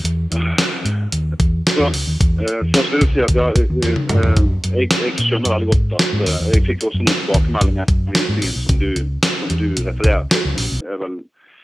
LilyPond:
<<
  \new Staff \with { instrumentName = "Fingered electric bass" } { \clef bass \time 4/4 \key e \lydian \tempo 4 = 111 e,8 e,8 r8 gis,8 dis,8 e,8 r16 e,16 cis,16 dis,16 | e,8 r16 e,16 r8 cis,8 dis,8 r16 dis,16 e,16 r16 gis,16 e,16 | fis,8 fis,8 r8 ais,8 fis,8 gis,8 r16 gis,16 dis,16 e,16 | fis,8 r16 fis,16 r8 dis,8 fis,8 fis,8 r16 gis,16 ais,,16 b,,16 |
cis,8 cis,8 r8 e,8 b,,8 cis,8 r16 cis,16 ais,,16 b,,16 | }
  \new DrumStaff \with { instrumentName = "Drums" } \drummode { \time 4/4 hh8 hh8 <hh sn>8 hh8 hh8 <hh bd>8 <hh sn>8 hho8 | <hh bd>8 hh8 <hh sn>8 <hh bd>8 <hh bd>8 <hh bd>8 <hh sn>16 tommh16 <hh toml>16 tomfh16 | <hh bd>8 hh8 <hh sn>8 hh8 hh8 <hh bd>8 <hh sn>8 hho8 | <hh bd>8 hh8 <hh sn>8 <hh bd>8 <hh bd>8 <hh bd>8 <hh sn>8 hho8 |
<hh bd>8 hh8 <hh sn>8 hh8 hh8 <hh bd>8 <hh sn>8 hho8 | }
>>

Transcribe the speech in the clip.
Så Først vil jeg si at ja, eh, eh, jeg, jeg skjønner veldig godt at eh, Jeg fikk også noen tilbakemeldinger på visningen som du, som du refererer til, som er vel